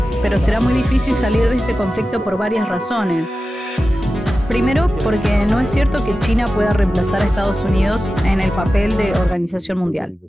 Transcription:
Already playing: analog polysynth B3 F#4 B4, analog synth lead B4, analog synth pad B4 D#5 F#5 D#6, riser
0.00 synth pluck B3, shaker
0.12 detuned saw bass B1, synth pluck D#4, open hi-hat, mid tom
0.24 synth pluck C#4, shaker
0.36 synth pluck A3, kick, mid tom, shaker
0.49 synth pluck F#3, shaker
0.61 detuned saw bass B1, synth pluck B3, analog polysynth B3 F#4 B4, analog synth lead C#5, mid tom, open hi-hat
0.73 synth pluck B3, shaker
0.85 synth pluck F#4, analog synth lead D#5, kick, mid tom, shaker
0.97 synth pluck B3, shaker
1.09 detuned saw bass B1, synth pluck B3, analog synth lead B4, open hi-hat, mid tom
1.22 synth pluck C#4, shaker
1.34 synth pluck A3, analog synth lead D#5, kick, mid tom, shaker
1.46 synth pluck F#4, shaker
1.58 detuned saw bass B1, synth pluck G#4, analog synth lead E5, open hi-hat, mid tom
1.71 synth pluck B3, shaker
1.83 analog polysynth B3 F#4 B4
2.56 analog polysynth B3 F#4 B4
2.80 reverse cymbal
3.78 analog polysynth F#3 C#4 F#4, synth pluck F#3 F#4, analog synth lead E4, analog synth pad A4 E5 F#5 C#6, kick, crash, shaker
3.90 synth pluck F#3 F#4, shaker
4.02 detuned saw bass F#1, synth pluck A3 A4, mid tom, open hi-hat, shaker
4.15 synth pluck G#3 G#4, shaker
4.27 synth pluck E3 E4, kick, clap, shaker
4.39 synth pluck C#3 C#4, shaker
4.51 detuned saw bass F#1, analog polysynth F#3 C#4 F#4, synth pluck F#3 F#4, analog synth lead F#4, open hi-hat, shaker
4.63 synth pluck F#3 F#4, shaker
4.76 synth pluck C#4 C#5, analog synth lead G#4, kick, mid tom, shaker
4.88 synth pluck F#3 F#4, shaker
5.00 detuned saw bass F#1, synth pluck F#3 F#4, analog synth lead E4, open hi-hat, shaker
5.12 synth pluck G#3 G#4, shaker
5.24 synth pluck E3 E4, analog synth lead G#4, kick, clap, shaker
5.37 synth pluck C#4 C#5, shaker
5.48 detuned saw bass F#1, synth pluck D#4 D#5, analog synth lead A4, mid tom, open hi-hat, shaker
5.61 synth pluck F#3 F#4, shaker
5.73 analog polysynth F#3 C#4 F#4, synth pluck F#3 F#4, analog synth lead F#4, kick, shaker
5.85 synth pluck F#3 F#4, shaker
5.98 detuned saw bass F#1, synth pluck A3 A4, open hi-hat, shaker
6.10 synth pluck G#3 G#4, shaker
6.22 synth pluck E3 E4, kick, clap, mid tom, shaker
6.34 synth pluck C#3 C#4, shaker
6.46 detuned saw bass F#1, synth pluck F#3 F#4, analog polysynth F#3 C#4 F#4, analog synth lead G#4, open hi-hat, shaker
6.59 synth pluck F#3 F#4, shaker
6.71 synth pluck C#4 C#5, analog synth lead A4, kick, shaker
6.83 synth pluck F#3 F#4, shaker
6.95 detuned saw bass F#1, synth pluck F#3 F#4, analog synth lead F#4, mid tom, open hi-hat, shaker
7.07 synth pluck G#3 G#4, clap, shaker
7.19 synth pluck E3 E4, analog synth lead A4, kick, clap, shaker
7.32 synth pluck C#4 C#5, shaker
7.44 detuned saw bass F#1, synth pluck D#4 D#5, analog synth lead B4, open hi-hat, shaker
7.56 synth pluck F#3 F#4, shaker
7.68 analog polysynth F#3 C#4 F#4, synth pluck F#3 F#4, analog synth lead A4, kick, mid tom, shaker
7.81 synth pluck F#3 F#4, shaker
7.93 detuned saw bass F#1, synth pluck A3 A4, open hi-hat, shaker
8.05 synth pluck G#3 G#4, shaker
8.17 synth pluck E3 E4, kick, clap, shaker
8.29 synth pluck C#3 C#4, shaker
8.41 detuned saw bass F#1, synth pluck F#3 F#4, analog polysynth F#3 C#4 F#4, analog synth lead B4, mid tom, open hi-hat, shaker
8.54 synth pluck F#3 F#4, shaker
8.66 synth pluck C#4 C#5, analog synth lead C#5, kick, shaker
8.78 synth pluck F#3 F#4, shaker
8.90 detuned saw bass F#1, synth pluck F#3 F#4, analog synth lead A4, open hi-hat, shaker
9.02 synth pluck G#3 G#4, shaker
9.14 synth pluck E3 E4, analog synth lead C#5, kick, clap, mid tom, shaker
9.27 synth pluck C#4 C#5, shaker

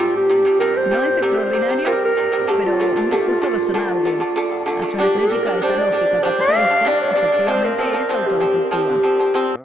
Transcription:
Already playing: pipa C3
0.00 pipa G3, clarinet F4
0.17 clarinet G4
0.30 pipa C3 G3
0.45 pipa C3 G3
0.60 pipa C3 G3, clarinet A#4
0.77 clarinet C5
0.91 pipa C3 G3
1.22 pipa C3 G3, clarinet G4
1.39 clarinet C5
1.53 pipa C3 G3
1.69 pipa C3 G3
1.85 pipa C3 G3, clarinet A#4
2.05 clarinet A#4
2.17 pipa C3 G3
2.32 pipa C3 G3
2.47 pipa D3 A3, clarinet G4
2.66 clarinet F4
2.80 pipa D3 A3
2.96 pipa D3 A3
3.11 pipa D3 A3, clarinet G4
3.28 clarinet F4
3.42 pipa D3 A3
3.74 pipa D3 A3, clarinet F4
4.05 pipa D3 A3
4.20 pipa D3 A3
4.36 pipa D3 A3
4.66 pipa D3 A3
4.82 pipa D3 A3
4.98 pipa G3 D4, clarinet G4
5.18 clarinet A#4
5.30 pipa G3 D4
5.46 pipa G3 D4
5.62 pipa G3 D4, clarinet C5
5.79 clarinet D5
5.92 pipa G3 D4
6.23 pipa G3 D4, clarinet C5
6.41 clarinet F5
6.54 pipa G3 D4
6.69 pipa G3 D4
6.85 pipa G3 D4, clarinet D5
7.01 clarinet D5
7.16 pipa G3 D4
7.32 pipa G3 D4
7.47 pipa F3 C4, clarinet C5
7.65 clarinet A#4
7.78 pipa F3 C4
7.93 pipa F3 C4
8.09 pipa F3 C4, clarinet C5
8.27 clarinet G4
8.40 pipa F3 C4
8.65 clarinet A#4
8.71 pipa F3 C4
8.75 clarinet G4
9.03 pipa F3 C4
9.19 pipa F3 C4
9.34 pipa F3 C4

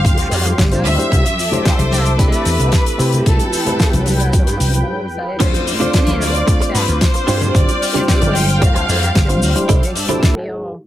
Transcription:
Already playing: reed electric piano G3 C4 D4 F4 C5, analog synth pad G4 F5 C6, violin section F5
0.05 slap bass G1, kick, closed hi-hat, shaker
0.18 slap bass D2, closed hi-hat, shaker
0.31 slap bass F2, open hi-hat, shaker
0.45 closed hi-hat, high conga, shaker
0.58 slap bass G1, kick, snare, closed hi-hat, shaker
0.71 reed electric piano G3 C4 D4 F4 C5, closed hi-hat, shaker
0.85 slap bass D2, violin section E5, open hi-hat, shaker
0.98 reed electric piano A3 D4 E4 G4 C5, closed hi-hat, shaker
1.12 slap bass C2, analog synth pad A4 E5 D6, kick, closed hi-hat, shaker
1.26 closed hi-hat, shaker
1.39 open hi-hat, shaker
1.51 reed electric piano A3 D4 E4 G4 C5, closed hi-hat, low conga, shaker
1.65 violin section C5, kick, snare, closed hi-hat, shaker
1.79 slap bass C2, closed hi-hat, high conga, shaker
1.92 open hi-hat, high conga, shaker
2.06 closed hi-hat, shaker
2.18 slap bass C2, reed electric piano A3 C4 D4 E4 G4, violin section B4, kick, closed hi-hat, shaker
2.32 closed hi-hat, shaker
2.45 slap bass E2, open hi-hat, shaker
2.59 slap bass C2, closed hi-hat, shaker
2.72 kick, snare, closed hi-hat, shaker
2.86 closed hi-hat, shaker
2.98 slap bass C3, reed electric piano A3 C4 E4 G4 B4, analog synth pad B4 G5, open hi-hat, shaker
3.12 closed hi-hat, low conga, shaker
3.26 slap bass C2, violin section A4, kick, closed hi-hat, shaker
3.40 closed hi-hat, shaker
3.53 open hi-hat, shaker
3.65 reed electric piano A3 C4 E4 G4 B4, closed hi-hat, low conga, shaker
3.80 kick, snare, closed hi-hat, shaker
3.93 slap bass C2, closed hi-hat, high conga, shaker
4.06 open hi-hat, high conga, shaker
4.20 closed hi-hat, shaker
4.33 slap bass C2, kick, closed hi-hat, shaker
4.47 slap bass G2, closed hi-hat, shaker
4.60 slap bass C2, open hi-hat, shaker
4.73 closed hi-hat, high conga, shaker
5.39 slap bass D2, reed electric piano A3 C4 D4 F4 C5, clean electric guitar D4 F4 A4 C5, analog synth pad C5 F5 D6, violin section C5, kick, closed hi-hat, crash, shaker
5.54 closed hi-hat, shaker
5.66 muted clean electric guitar stroke, open hi-hat, shaker
5.79 reed electric piano A3 C4 D4 F4 C5, clean electric guitar D4 F4 A4 D5, closed hi-hat, low conga, shaker
5.93 kick, snare, closed hi-hat, shaker
6.07 slap bass D2, closed hi-hat, high conga, shaker
6.21 violin section D5, open hi-hat, high conga, shaker
6.35 closed hi-hat, shaker
6.46 slap bass D2, reed electric piano A3 C4 D4 F4, muted clean electric guitar stroke, kick, closed hi-hat, shaker
6.60 muted clean electric guitar stroke, closed hi-hat, shaker
6.74 slap bass G2, violin section B4, muted clean electric guitar stroke, open hi-hat, shaker
6.88 slap bass D2, closed hi-hat, shaker
7.01 violin section C5, kick, snare, closed hi-hat, shaker
7.14 muted clean electric guitar stroke, closed hi-hat, shaker
7.27 slap bass G2, reed electric piano G3 C4 D4 F4 C5, clean electric guitar D4 F4 G4 C5, analog synth pad G5 F6, open hi-hat, shaker
7.41 closed hi-hat, high conga, low conga, shaker
7.55 slap bass G1, violin section D5, kick, closed hi-hat, shaker
7.69 closed hi-hat, shaker
7.81 muted clean electric guitar stroke, open hi-hat, shaker
7.94 reed electric piano G3 C4 D4 F4 C5, clean electric guitar D4 F4 G4 C5, closed hi-hat, low conga, shaker
8.08 violin section D5, kick, snare, closed hi-hat, shaker
8.22 slap bass G1, closed hi-hat, high conga, shaker
8.34 violin section G5, open hi-hat, high conga, shaker
8.49 closed hi-hat, shaker
8.61 slap bass G1, violin section F5, muted clean electric guitar stroke, kick, closed hi-hat, shaker
8.75 slap bass D2, muted clean electric guitar stroke, closed hi-hat, shaker
8.88 slap bass F2, muted clean electric guitar stroke, open hi-hat, shaker
9.03 closed hi-hat, shaker
9.15 slap bass G1, kick, snare, closed hi-hat, shaker
9.28 reed electric piano G3 C4 D4 F4 C5, muted clean electric guitar stroke, closed hi-hat, shaker
9.42 slap bass D2, open hi-hat, shaker
9.55 reed electric piano A3 D4 E4 G4 C5, closed hi-hat, high conga, shaker
9.69 slap bass C2, clean electric guitar D4 E4 A4 C5, analog synth pad D5 A5 E6, kick, closed hi-hat, shaker
9.83 closed hi-hat, shaker
9.95 muted clean electric guitar stroke, open hi-hat, shaker
10.08 reed electric piano A3 D4 E4 G4 C5, clean electric guitar D4 E4 A4 C5, closed hi-hat, low conga, shaker
10.23 kick, snare, closed hi-hat, shaker

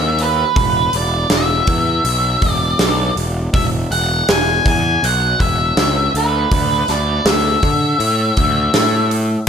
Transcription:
Already playing: picked electric bass D#2, lead electric guitar E5
0.19 lead electric guitar B4, open hi-hat
0.56 picked electric bass E1, kick, open hi-hat
0.93 picked electric bass E1, lead electric guitar D5, open hi-hat
1.30 picked electric bass E1, lead electric guitar E5, snare, open hi-hat
1.67 picked electric bass E2, kick, open hi-hat
2.05 picked electric bass B1, open hi-hat
2.42 picked electric bass E1, kick, open hi-hat
2.52 lead electric guitar D5
2.79 picked electric bass B1, snare, open hi-hat
3.16 picked electric bass E1, open hi-hat
3.54 picked electric bass E1, lead electric guitar E5, kick, open hi-hat
3.91 picked electric bass E1, lead electric guitar F#5, open hi-hat
4.29 picked electric bass E1, lead electric guitar G#5, snare, open hi-hat
4.66 picked electric bass E2, lead electric guitar G#5, kick, open hi-hat
5.03 picked electric bass B1, lead electric guitar F#5, open hi-hat
5.40 picked electric bass E1, lead electric guitar E5, kick, open hi-hat
5.77 picked electric bass C#2, snare, open hi-hat
6.14 picked electric bass D2, lead electric guitar B4, open hi-hat
6.51 picked electric bass D2, kick, open hi-hat
6.88 picked electric bass D2, lead electric guitar D5, snare, open hi-hat
7.25 picked electric bass D2, lead electric guitar E5, snare, open hi-hat
7.63 picked electric bass D3, kick, open hi-hat
8.00 picked electric bass A2, open hi-hat
8.37 picked electric bass D2, kick, open hi-hat
8.74 picked electric bass A2, snare, open hi-hat
9.11 open hi-hat

